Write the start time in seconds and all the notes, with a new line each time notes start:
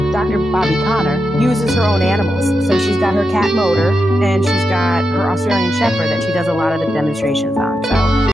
Already playing: D2 D3 F#4
0.29 A3
0.63 D3 A4
0.99 F#3
1.34 D3
1.68 F#2 B4
2.03 A3
2.37 C#4
2.72 A3 F#4
3.06 C#4
3.41 A3 G4
3.76 G2
4.10 B3
4.44 D4 A4
4.79 B3
5.14 D4
5.48 B3 B4
5.83 A2 C#5
6.19 A3
6.53 E4
6.87 A3
7.22 C#4 C#5
7.56 A3 A5
7.84 B4
7.91 F#1 A3 A4 F#5 C#6
7.95 A4
8.08 C#4
8.26 C#3 G4